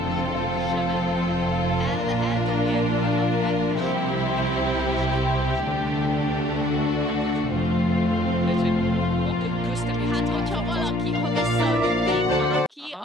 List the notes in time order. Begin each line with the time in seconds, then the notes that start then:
Already playing: A3 A4
0.03 F1 F2 F3 C4 F4
0.19 C4
0.34 A4
0.50 F5
0.65 C5
0.80 A4
0.97 F3
1.13 C4
1.28 A4
1.44 F5
1.59 C5
1.75 A4
1.91 A#1 A#2 D4 A#4
2.06 F3
2.22 F4
2.38 D5
2.53 A#4
2.68 F4
2.84 A#2
2.99 F3
3.16 F4
3.31 D5
3.46 A#4
3.62 F4
3.77 C2 C3 C4 E4 G4
3.93 G3
4.09 E4
4.25 C5
4.41 G4
4.56 E4
4.71 C3
4.86 G3
5.03 E4
5.19 C5
5.35 G4
5.50 E4
5.66 D2 D3 A3 D4
5.82 A3
5.97 F#5
6.13 D5
6.29 A4
6.44 F#4
6.60 D3 F#4
6.76 A3
6.92 F#4
7.07 D5
7.23 A4
7.38 F#4
7.54 F1 F2 F3 C4 F4
7.70 A3
7.86 F4
8.01 C5
8.17 A4
8.33 F4
8.49 F3
8.64 A3
8.80 F4
8.96 C5
9.12 A4
9.29 F4
9.44 A#1 A#2 A#3 D4
9.60 F3
9.76 D4
9.92 A#4
10.08 F4
10.24 D4
10.40 A#2
10.55 F3
10.71 D4
10.87 A#4
11.03 F4
11.11 F4 F5
11.17 A#2 D4
11.22 A#3 D4 D5
11.26 D4
11.31 A#4
11.35 A#1 A#2 F3 A#3 D4 F4 A#4 D5 F5 A#5
11.59 D4 E4 A#4 D5 E5 A#5
11.82 A#1 A#2 D4 F4 A#4 D5 F5 A#5
12.06 D4 F#4 A#4 D5 F#5 A#5
12.12 D3
12.16 C4
12.21 D4
12.25 D3 A4
12.29 D2 D3 A3 D4 C5 D5 A5
12.52 D4 C5 D5 A5